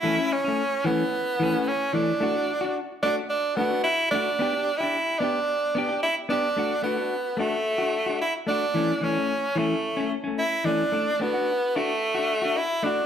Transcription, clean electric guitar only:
X:1
M:4/4
L:1/16
Q:1/4=110
K:D
V:1 name="Clean electric guitar"
[E,A,C] C z [A,C] z2 [E,A,C] z3 [E,A,C] [A,C] z2 [E,A,] z | [A,DF] [DF] z [DF] z2 [A,DF] z3 [A,DF] [DF] z2 [A,DF] z | [B,DG] [DG] z [DG] z2 [B,DG] z3 [B,DG] [DG] z2 [B,DG] z | [A,DF] z [A,DF] [DF] z2 [A,DF] z2 [DF] z [DF] z2 [A,DF] z |
[E,A,C] z [E,A,C] [A,C] z2 [E,A,C] z2 [A,C] z [A,C] z2 [E,A,C] z | [A,D] z [A,DF] [DF] z2 [DF] z2 [DF] z [DF] z2 [A,DF] z |]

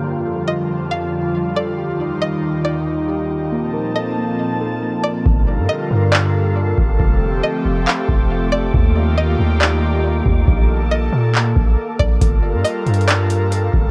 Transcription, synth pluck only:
X:1
M:4/4
L:1/8
Q:1/4=138
K:Gm
V:1 name="Synth pluck"
z2 e2 f3 d | z2 e2 d4 | z2 e2 z3 d | z2 e2 d4 |
z2 e2 f3 d | z2 e2 d4 | z2 e2 z3 d | z2 e2 d4 |]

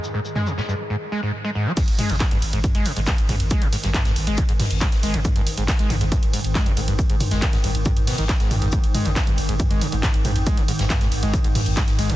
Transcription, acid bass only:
X:1
M:4/4
L:1/16
Q:1/4=138
K:G#m
V:1 name="Acid bass" clef=bass
z G,, z G, B,, G,, =G,, z ^G,, z G, G,, z G, G,, G, | G,, z G, B,, G,, =G,, z ^G,, z G, B,, G,, =G,, z ^G,, z | G, B,, G,, =G,, z ^G,, z G, B,, G,, =G,, z ^G,, z G, B,, | G,, =G,, z ^G,, z G, B,, G,, =G,, z ^G,, z G, B,, G,, =G,, |
z G,, z G, B,, G,, =G,, z ^G,, z B,, D, z G,, A,, G,, | G,, z G, B,, G,, =G,, z ^G,, z G, B,, G,, =G,, z ^G,, z | G, B,, G,, =G,, z ^G,, z G, B,, G,, =G,, z ^G,, z G, B,, |]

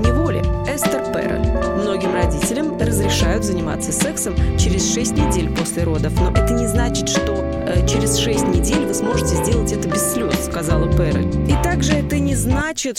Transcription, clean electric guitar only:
X:1
M:4/4
L:1/16
Q:"Swing 16ths" 1/4=76
K:F
V:1 name="Clean electric guitar"
z8 z2 [F,B,DA] z4 [F,B,DA] | z8 z2 [G,CEA] z4 [G,CEA] | z8 z2 [G,=B,^CA] z4 [G,B,CA] | z8 z2 [G,DFA] z4 [G,DFA] |]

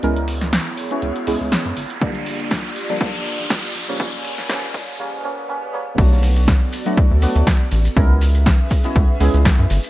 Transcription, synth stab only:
X:1
M:4/4
L:1/16
Q:"Swing 16ths" 1/4=121
K:C#phr
V:1 name="Synth stab"
[G,B,CE^A] z6 [G,B,CEF]2 z [G,B,CEG]4 z2 | [D,=F,=G,_B,D]6- [D,F,G,B,D] [D,F,G,B,D] [D,F,G,B,D]6- [D,F,G,B,D] [C,^E,G,^A,C] | [C,^E,=G,^A,C]4 [C,E,G,A,C]4 [C,E,G,A,C]2 [C,E,G,A,C]2 [C,E,G,A,C]2 [C,E,G,A,C]2 | [F,A,B,DF]6- [F,A,B,DF] [F,A,B,DF] z2 [F,A,B,DF]2 z4 |
[G,B,CE^A] z6 [G,B,CEF]2 z [G,B,CEG]4 z2 |]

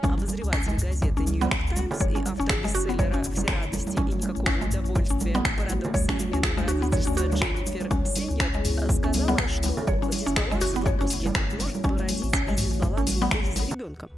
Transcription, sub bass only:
X:1
M:4/4
L:1/16
Q:"Swing 16ths" 1/4=122
K:C#phr
V:1 name="Sub bass" clef=bass
C,, z2 C,,3 C,,3 C,,3 C,,3 z | F,,, z2 F,,,3 F,,,3 F,,,3 F,,,3 z | A,,, z2 A,,,3 A,,,3 A,,,3 A,,,3 z | D,, z2 D,,3 D,,3 D,,3 A,,, z3 |
C,, z2 C,,3 C,,3 C,,3 C,,3 z | F,,, z2 F,,,3 F,,,3 F,,,3 F,,,3 z | A,,, z2 A,,,3 A,,,3 A,,,3 A,,,3 z |]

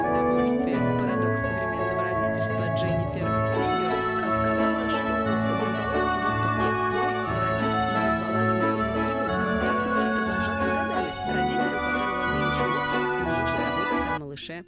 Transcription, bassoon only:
X:1
M:3/4
L:1/8
Q:1/4=177
K:A
V:1 name="Bassoon"
A,4 G,2 | A,2 C2 F2 | E2 C3 D | E2 F4 |
E4 C2- | C4 D2- | D2 F4 | E2 C2 E2 |
F2 E2 C2 | A,2 B,2 A,2 | C4 z2 | F2 D4- |
D4 F2 | E2 D4 |]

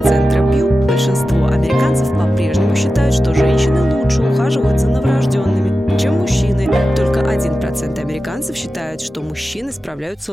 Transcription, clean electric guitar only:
X:1
M:4/4
L:1/8
Q:"Swing 16ths" 1/4=72
K:Cm
V:1 name="Clean electric guitar"
[C,G,B,E] [G,B,E] [C,G,B,E] [G,B,E] [C,G,B,E] [G,B,E] [C,G,B,E] [G,B,E] | [C,G,B,E] [G,B,E] [C,G,B,E] [G,B,E] [C,G,B,E] [G,B,E] [C,G,B,E] [G,B,E] | [C,G,B,E]8 |]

